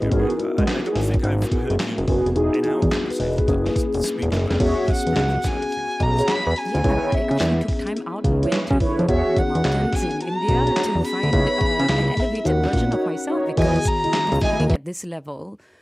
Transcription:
Already playing: E4 G#4 B4 D#5
0.02 A1 C#4 E4, closed hi-hat
0.10 G#1 B3 D#4 F#4 G#4 A#4, kick, closed hi-hat
0.30 closed hi-hat
0.39 G#2, closed hi-hat
0.58 G#2 B3 F#4 G#4, kick, closed hi-hat
0.67 snare, clap, closed hi-hat
0.86 B3 F#4 G#4, closed hi-hat
0.95 G#1, snare, open hi-hat
1.14 kick, closed hi-hat
1.23 G#1, closed hi-hat
1.42 snare, closed hi-hat
1.51 B3 F#4 G#4, kick, closed hi-hat
1.70 F#1, closed hi-hat
1.80 snare, clap, closed hi-hat
1.98 F#1, closed hi-hat
2.07 F#1 B3 F#4 G#4, kick, open hi-hat
2.26 F1, closed hi-hat
2.34 E1 B3 D#4 E4 F#4 G#4, closed hi-hat
2.54 closed hi-hat
2.64 E2 D#4 E4 G#4, closed hi-hat
2.82 E2, kick, closed hi-hat
2.92 snare, clap, closed hi-hat
3.10 G#4 B4, closed hi-hat
3.20 E1 B4 D#5, open hi-hat
3.38 G#4 B4, kick, closed hi-hat
3.46 F#1 A#3 C#4 E4 G#4, kick, closed hi-hat
3.66 snare, closed hi-hat
3.76 kick, closed hi-hat
3.94 E1, closed hi-hat
4.04 snare, closed hi-hat
4.22 E1, closed hi-hat
4.32 F#1, snare, open hi-hat
4.50 F1, snare, closed hi-hat
4.59 E1 B3 C#4 F#4 G#4 C#5 E5, kick, closed hi-hat, crash
4.88 E2 F#5, kick, closed hi-hat
5.07 E2, closed hi-hat
5.16 C#2, snare, clap, closed hi-hat
5.44 G#5, kick, snare, open hi-hat
5.62 closed hi-hat
5.72 closed hi-hat
6.00 B1 A#5, kick, closed hi-hat
6.18 F#4 G#4 C#5, closed hi-hat
6.28 B5, snare, clap, closed hi-hat
6.47 E2
6.56 G#5, open hi-hat
6.75 D2, closed hi-hat
6.83 C#2 B3 C#4 E4 G#4 B4 C#5, kick, closed hi-hat
7.12 C#3 E5, kick, closed hi-hat
7.31 C#3, closed hi-hat
7.40 E2, snare, clap, closed hi-hat
7.68 kick, open hi-hat
7.87 closed hi-hat
7.96 closed hi-hat
8.24 C#2, kick, closed hi-hat
8.43 E4 B4 C#5, closed hi-hat
8.52 snare, clap, closed hi-hat
8.71 C#3, kick
8.80 E4 B4 C#5, kick, open hi-hat
8.99 F2, closed hi-hat
9.07 E1 B3 C#4 F#4 G#4 C#5 E5, kick, closed hi-hat
9.36 E2 F#5, kick, closed hi-hat
9.55 E2, closed hi-hat
9.64 C#2, snare, clap, closed hi-hat
9.93 G#5, kick, snare, open hi-hat
10.11 closed hi-hat
10.21 A#5, closed hi-hat
10.48 B1 B3 C#4 F#4 G#4, kick, closed hi-hat
10.67 F#4 G#4 C#5, closed hi-hat
10.77 snare, clap, closed hi-hat
10.95 E2
11.05 B5, open hi-hat
11.23 D2, closed hi-hat
11.32 C#2 B3 D#4 E4 G#4 B4 C#5, kick, closed hi-hat
11.61 C#3, kick, closed hi-hat
11.79 C#3, closed hi-hat
11.89 C#2, snare, clap, closed hi-hat
12.17 E5, kick, open hi-hat
12.35 closed hi-hat
12.44 D#2 C#4 D#4 F#4 A#4 F#5, closed hi-hat
12.64 snare
12.73 A#2, kick, closed hi-hat
12.92 D#4 F#4 C#5, closed hi-hat
13.29 D#4 F#4 C#5
13.56 E2 D#3 B3 E4 F#4 G#4 D#5 G#5, kick, closed hi-hat, crash
13.76 closed hi-hat
13.85 A#5, kick, closed hi-hat, tambourine
14.04 C#2 E4 G#4 D#5, closed hi-hat
14.13 snare, clap, closed hi-hat, tambourine
14.32 C#2, closed hi-hat
14.41 E4 G#4 D#5 G#5, kick, snare, open hi-hat, tambourine
14.60 D#2, closed hi-hat
14.70 E2 E5, kick, closed hi-hat, tambourine

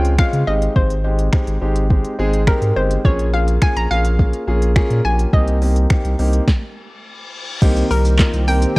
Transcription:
Already playing: C#2 G#3 C4 C#4 F4 G5
0.05 closed hi-hat
0.19 G#3 C4 C#4 F4 F5, finger snap, kick
0.33 C#3, closed hi-hat
0.47 G#1 G#3 C4 D#4 G4 D#5
0.62 closed hi-hat
0.76 G#1 C5, kick
0.90 closed hi-hat
1.04 G#3 C4 D#4 G4
1.19 closed hi-hat
1.33 G#3 C4 D#4 G4, finger snap, kick
1.47 G#1, closed hi-hat
1.62 G#1 G#3 C4 D#4 G4
1.76 closed hi-hat
1.90 G#3 C4 D#4 G4, kick
2.05 closed hi-hat
2.19 G#1 G#3 C4 D#4 G#4
2.33 closed hi-hat
2.47 G#3 C4 D#4 G4 A#4, finger snap, kick
2.62 G#2, closed hi-hat
2.76 G1 G#3 C4 D#4 G4 C5
2.91 closed hi-hat
3.04 A#1 A#3 C#4 F4 G#4 C#5, kick
3.19 closed hi-hat
3.33 A#3 C#4 F4 G#4 F5
3.48 closed hi-hat
3.62 A#3 C#4 F4 G#4 G#5, finger snap, kick
3.76 A#1 A#5, closed hi-hat
3.90 A#1 A#3 C#4 F4 G#4 F5
4.05 closed hi-hat
4.19 A#3 C#4 F4 G#4, kick
4.33 closed hi-hat
4.47 A#1 A#3 C#4 F4 G#4
4.62 closed hi-hat
4.76 A#3 C#4 F4 G#4, finger snap, kick
4.90 A#2, closed hi-hat
5.04 A#1 A#3 C#4 F4 G4 G#5
5.19 closed hi-hat
5.33 C2 A#3 C4 D#4 G4 D#5, kick
5.48 closed hi-hat
5.62 A#3 C4 D#4 G4, open hi-hat
5.76 closed hi-hat
5.90 A#3 C4 D#4 G4, finger snap, kick
6.05 C2, closed hi-hat
6.19 C2 A#3 C4 D#4 G4, open hi-hat
6.33 closed hi-hat
6.47 kick, snare, reverse cymbal
7.62 C2 D#3 A#3 C4 D#4 G4, kick, crash, shaker
7.76 closed hi-hat, shaker
7.90 C2 A#3 C4 D#4 G4 A#4, open hi-hat, shaker
8.05 closed hi-hat, shaker
8.19 A#3 C4 D#4 F4, kick, snare, clap, shaker
8.33 C2, closed hi-hat, shaker
8.47 A#3 C4 D#4 A#4 G5, open hi-hat, shaker
8.62 closed hi-hat, shaker

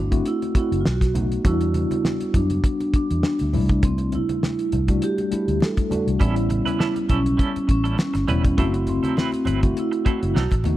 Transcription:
Already playing: G1 A3 C4 D4 E4 F#4
0.11 A3 C4 E4 F#4, kick, closed hi-hat, high conga
0.25 E4, closed hi-hat, muted conga
0.42 closed hi-hat, muted conga
0.55 A3 C4 E4 F#4, muted fingered electric bass stroke, kick, closed hi-hat
0.72 F#1, closed hi-hat
0.81 F4
0.85 B1 F#4, snare
1.01 kick, snare, closed hi-hat
1.14 A3 B3 D#4 F#4, closed hi-hat, high conga, low conga
1.32 closed hi-hat
1.45 E2 G3 B3 D4 E4 F#4, kick, closed hi-hat, muted conga, low conga
1.61 closed hi-hat, muted conga
1.74 closed hi-hat, high conga
1.91 closed hi-hat, high conga
2.05 snare, muted conga, high conga
2.21 closed hi-hat, muted conga
2.34 F#2 D4, kick, closed hi-hat, low conga
2.50 closed hi-hat, high conga
2.64 kick, closed hi-hat
2.80 closed hi-hat, muted conga
2.94 D4, muted fingered electric bass stroke, kick, closed hi-hat
3.11 E2, closed hi-hat
3.23 snare, muted conga
3.39 D2, closed hi-hat, muted conga
3.53 C2 G3 A3 D4 E4, open hi-hat, high conga, low conga
3.69 kick, closed hi-hat
3.83 C4, kick, closed hi-hat, muted conga, low conga
3.98 closed hi-hat, muted conga
4.12 E4, closed hi-hat, high conga
4.29 closed hi-hat, high conga
4.43 snare, muted conga, high conga
4.59 closed hi-hat
4.72 C2, closed hi-hat, low conga
4.88 G3 A3 D4 F#4, kick, closed hi-hat, high conga
5.02 G4, closed hi-hat, muted conga
5.18 closed hi-hat, muted conga
5.31 G3 A3 D4 E4, muted fingered electric bass stroke, closed hi-hat
5.48 D2, closed hi-hat
5.60 A4, snare, muted conga
5.77 kick, closed hi-hat, muted conga
5.90 G3 A3 D4 F#4, muted fingered electric bass stroke, closed hi-hat, high conga, low conga
6.07 C2, closed hi-hat
6.20 A1 G3 B3 C#4 E4 A4, kick, closed hi-hat, muted conga, low conga
6.36 muted clean electric guitar stroke, closed hi-hat
6.50 muted clean electric guitar stroke, closed hi-hat, high conga
6.65 G3 C#4 E4 B4, closed hi-hat, high conga
6.79 G3 C#4 E4 A4, snare, high conga
6.95 muted clean electric guitar stroke, closed hi-hat, muted conga
7.09 B1 G3 C#4 E4 A4, kick, closed hi-hat, low conga
7.25 muted clean electric guitar stroke, closed hi-hat, high conga
7.37 G3 C#4 E4 A4, kick, closed hi-hat, muted conga
7.56 muted fingered electric bass stroke, closed hi-hat, muted conga
7.68 A1 C#4, muted clean electric guitar stroke, kick, closed hi-hat
7.84 G3 C#4 E4 A4, closed hi-hat
7.97 muted clean electric guitar stroke, snare, muted conga
8.14 G1, muted clean electric guitar stroke, snare, closed hi-hat, muted conga
8.28 E1 G3 B3 C#4 E4 B4, closed hi-hat, high conga, low conga
8.44 muted clean electric guitar stroke, kick, closed hi-hat
8.58 F#1 F#3 A3 C4 E4 F#4 A4, kick, closed hi-hat, low conga
8.74 muted clean electric guitar stroke, closed hi-hat, muted conga
8.87 C4, muted clean electric guitar stroke, closed hi-hat, high conga
9.03 F#3 C4 E4 A4, closed hi-hat, high conga
9.16 F#3 C4 E4 B4, snare, muted conga, high conga
9.32 closed hi-hat, muted conga
9.45 G1 F#3 C4 E4 B4, closed hi-hat, low conga
9.61 A3 C4 E4 F#4, muted clean electric guitar stroke, kick, closed hi-hat, high conga
9.77 E4, closed hi-hat
9.92 muted clean electric guitar stroke, closed hi-hat
10.05 F#3 A3 C4 E4 F#4 A4, muted fingered electric bass stroke, kick, closed hi-hat
10.20 F#1, muted clean electric guitar stroke, closed hi-hat
10.34 B1 F#3 B3 D#4 A4, snare
10.39 F#4
10.51 A1, kick, closed hi-hat, muted conga
10.64 D#2 A3 B3 D#4 F#4, muted clean electric guitar stroke, closed hi-hat, high conga, low conga

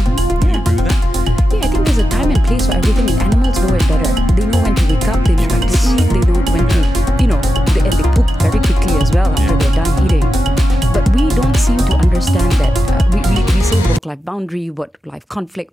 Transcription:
Already playing: F2 G#2 C3 F3 C4 F4
0.06 F1 C4, closed hi-hat, mid tom
0.18 F1 G#5, open hi-hat, claves
0.30 D#1 F4, closed hi-hat
0.42 C4, kick, closed hi-hat
0.54 F1 G#5, closed hi-hat, claves
0.66 F2 F4, mid tom, open hi-hat
0.78 F1 C4, closed hi-hat
0.90 G#5, kick, snare, closed hi-hat, claves
1.02 F1 F4, closed hi-hat
1.14 F1 C4, open hi-hat
1.26 F1 G#5, closed hi-hat, mid tom, claves
1.38 F4, kick, closed hi-hat
1.51 F1 C4, closed hi-hat
1.63 D#1 D#4 G#5, open hi-hat, claves
1.75 F1 F4, closed hi-hat
1.87 C4, kick, snare, closed hi-hat, mid tom
1.99 F1 G#5, closed hi-hat, claves
2.11 F1 F4, open hi-hat
2.23 D#1 C4, closed hi-hat
2.35 A#3 C4 G#5, kick, closed hi-hat, claves
2.47 F1 F4, closed hi-hat, mid tom
2.59 F1 C4, open hi-hat
2.72 F1 G#5, closed hi-hat, claves
2.84 F4, kick, snare, closed hi-hat
2.96 F1 C4, snare, closed hi-hat
3.08 F1 G#5, mid tom, open hi-hat, claves
3.20 F1 F4, closed hi-hat
3.32 C4, kick, closed hi-hat
3.44 F1 G#5, closed hi-hat, claves
3.56 F1 F4, open hi-hat
3.68 F1 C4, closed hi-hat, mid tom
3.80 C4 G#5, kick, snare, closed hi-hat, claves
3.93 F1 F4, closed hi-hat
4.05 F1 C4, open hi-hat
4.17 D#1 G#5, closed hi-hat, claves
4.29 F4, kick, closed hi-hat, mid tom
4.41 F1 C4, closed hi-hat
4.53 F2 C4 G#5, open hi-hat, claves
4.65 F1 F4, closed hi-hat
4.77 C4, kick, snare, closed hi-hat
4.89 F1 G#5, closed hi-hat, mid tom, claves
5.01 F1 F4, open hi-hat
5.14 F1 C4, closed hi-hat
5.26 G#5, kick, closed hi-hat, claves
5.38 F1 F4, closed hi-hat
5.50 F1 A#3 F4, mid tom, open hi-hat
5.62 F1 C5, closed hi-hat, claves
5.74 F4, kick, snare, closed hi-hat
5.86 F1 G#4, closed hi-hat
5.98 F2 D#4, open hi-hat, claves
6.10 F1 F4, closed hi-hat, mid tom
6.22 A#2 C#3 C#4 F4 F#5, kick, closed hi-hat
6.35 F#1 C4, closed hi-hat
6.47 F#1 G#5, open hi-hat, claves
6.59 F#1 F4, closed hi-hat, mid tom
6.71 C4, kick, snare, closed hi-hat
6.83 F#1 G#5, snare, closed hi-hat, claves
6.95 F#1 F4, open hi-hat
7.07 F#1 C4, closed hi-hat
7.19 G#5, kick, closed hi-hat, mid tom, claves
7.31 F#1 F4, closed hi-hat
7.43 F#1 C4, open hi-hat
7.56 F#1 G#5, closed hi-hat, claves
7.67 D#4 F4, kick, snare, closed hi-hat
7.80 F#1 C4, closed hi-hat, mid tom
7.92 F#1 G#5, open hi-hat, claves
8.04 C#2 F4, closed hi-hat
8.16 C4, kick, closed hi-hat
8.28 F#1 G#5, closed hi-hat, claves
8.40 F#2 C#4 F4, mid tom, open hi-hat
8.52 F#1 C4, closed hi-hat
8.64 G#5, kick, snare, closed hi-hat, claves
8.76 F#1 F4, closed hi-hat
8.88 F#1 C4, open hi-hat
9.01 F#1 G#5, closed hi-hat, mid tom, claves
9.13 F4, kick, closed hi-hat
9.25 F#1 C4, closed hi-hat
9.37 C#2 C#4 G#5, open hi-hat, claves
9.49 F#1 F4, closed hi-hat
9.61 C4, kick, snare, closed hi-hat, mid tom
9.73 F#1 G#5, closed hi-hat, claves
9.85 F#1 F4, open hi-hat
9.97 C#2 C4, closed hi-hat
10.09 C#4 C5 G#5, kick, closed hi-hat, claves
10.22 F#1 F4, closed hi-hat, mid tom
10.34 F#1 C4, open hi-hat
10.46 F#1 G#5, closed hi-hat, claves
10.58 F4, kick, snare, closed hi-hat
10.70 F#1 C4, snare, closed hi-hat
10.82 F#1 G#5, mid tom, open hi-hat, claves
10.94 F#1 F4, closed hi-hat
11.06 C4, kick, closed hi-hat
11.18 F#1 G#5, closed hi-hat, claves
11.30 F#1 F4, open hi-hat
11.43 F#1 C4, closed hi-hat, mid tom
11.55 D#4 G#5, kick, snare, closed hi-hat, claves
11.67 F#1 F4, closed hi-hat
11.79 F#1 C4, open hi-hat
11.91 C#2 G#5, closed hi-hat, claves
12.03 F4, kick, closed hi-hat, mid tom
12.15 F#1 C4, closed hi-hat
12.27 F#2 C#4 G#5, open hi-hat, claves
12.39 F#1 F4, open hi-hat
12.51 C4, kick, snare, closed hi-hat
12.64 F#1 G#5, closed hi-hat, mid tom, claves
12.76 F#1 F4, open hi-hat
12.88 F#1 C4, closed hi-hat
13.00 G#5, kick, closed hi-hat, reverse cymbal, claves
13.12 F#1 F4, closed hi-hat
13.24 F#1 A#3 F5, mid tom, open hi-hat
13.36 F#1 F#4, snare, closed hi-hat, claves
13.48 F4, kick, snare, closed hi-hat
13.60 C#2 G#4, closed hi-hat
13.72 F#2 C5, open hi-hat, claves
13.85 G#1 F4, closed hi-hat, mid tom

